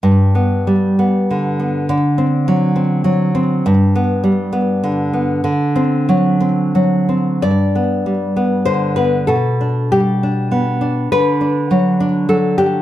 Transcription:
\new Staff \with { instrumentName = "Nylon-string guitar" } { \time 3/4 \key g \major \tempo 4 = 100 << { r2. | r2. | r2. | r2. |
d''2 c''8 b'8 | a'4 g'2 | b'2 a'8 g'8 | } \\ { g,8 b8 g8 b8 d8 b8 | d8 c'8 fis8 c'8 fis8 c'8 | g,8 b8 g8 b8 d8 b8 | d8 c'8 fis8 c'8 fis8 c'8 |
g,8 b8 g8 b8 d8 b8 | b,8 d'8 g8 d'8 b8 d'8 | d8 d'8 fis8 d'8 fis8 d'8 | } >> }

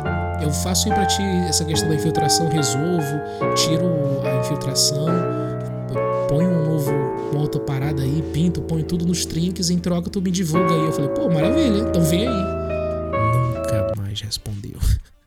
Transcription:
\new Staff \with { instrumentName = "Harp" } { \time 4/4 \key a \lydian \tempo 4 = 70 << { f''4 g''4 gis''8 g''8 f''8 gis''8 | cis''4 dis''4 e''4 cis''8 b'8 | a'1 | cis''4 dis''4 e''8 dis''8 cis''8 e''8 | } \\ { <f, a'>4 <c' a'>4 gis,4 <bis ais'>4 | b,,4 <cis' a'>4 b,,4 <cis' a'>4 | a,,4 e,2. | a,,4 e,2. | } >> }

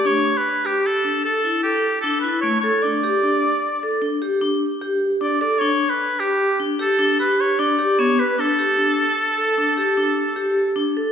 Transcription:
<<
  \new Staff \with { instrumentName = "Oboe" } { \time 7/4 \key a \mixolydian \tempo 4 = 152 cis''8. b'8. g'8 a'4 a'4 g'4 a'8 b'8 cis''8 cis''8 | d''2. r2. d''8 d''8 | cis''8. b'8. g'4 r8 a'4 b'8 cis''8 d''4 cis''8 b'8 | a'1. r4 | }
  \new Staff \with { instrumentName = "Vibraphone" } { \time 7/4 \key a \mixolydian d'4 r8 g'4 d'8 a'8 e'8 a'4 d'8 e'8 a8 a'8 | d'8 g'8 d'4 r8 a'8 d'8 g'8 d'4 g'4 d'8 a'8 | d'4 r8 g'4 d'8 g'8 d'8 g'4 d'8 g'8 b8 b'8 | d'8 g'8 d'4 r8 a'8 d'8 g'8 d'4 g'4 d'8 a'8 | }
>>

